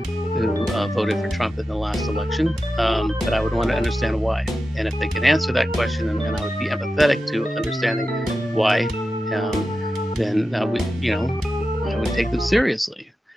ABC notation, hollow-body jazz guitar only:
X:1
M:4/4
L:1/8
Q:"Swing" 1/4=95
K:Bb
V:1 name="Hollow-body jazz guitar"
z [_A,DG] z [A,DG] z4 | z3 [_A,DG] z4 | z3 [E,A,D] z4 | z [B,=EA] z3 [B,EA] z2 |
z [_A,DG] z3 [A,DG] z2 |]